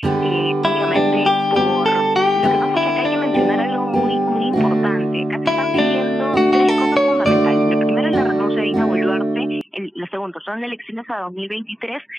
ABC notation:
X:1
M:4/4
L:1/16
Q:"Swing 16ths" 1/4=100
K:Glyd
V:1 name="Clean electric guitar"
z4 E2 D2 G2 G2 A2 G2- | G2 E2 D4 z8 | z4 E2 D4 F F A2 c2 | d12- d2 z2 |]
V:2 name="Steel-string acoustic guitar"
[D,G,B,G]6 [G,B,G]4 [G,B,G]6 | [D,G,B,G]6 [G,B,G]4 [G,B,G]4 [D,A,DF]2- | [D,A,DF]6 [A,DF]4 [A,DF]6 | [D,A,DF]6 [A,DF]4 [A,DF]6 |]